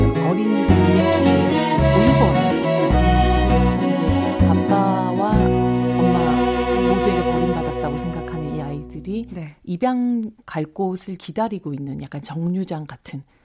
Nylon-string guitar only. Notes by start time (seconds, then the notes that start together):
0.00 C#4 E4 G#4
0.14 C#3 E3 C#4 E4 G#4
0.29 C#4 E4 G#4
0.56 C#4 E4 G#4
0.69 F#2 C#3 E3 A#3 E4 F#4
0.97 E3 A#3 E4 F#4
1.11 E3 A#3 E4 F#4
1.25 F#2 C#3 E3 A#3 E4 F#4
1.54 E3 A#3 E4 F#4
1.93 E3 A#3 E4 F#4
2.07 E3 A#3 E4 F#4
2.21 E3 A#3 E4 F#4
2.34 F#2 C#3 E3 A#3 E4 F#4
2.50 E3 A#3 E4 F#4
2.78 E3 A#3 E4 F#4
2.92 B2 F#3 B3 D#4 F#4
3.22 F#3 B3 D#4 F#4
3.35 B3 D#4 F#4
3.49 B2 F#3 B3 D#4 F#4
3.79 F#3 B3 D#4 F#4
4.22 B3 D#4 F#4
4.39 F#3 B3 D#4 F#4
4.54 B3 D#4 F#4
4.68 B2 F#3 B3 D#4 F#4
5.16 B3 D#4 F#4
5.28 B2 F#3
5.34 B3 D#4
5.40 F#4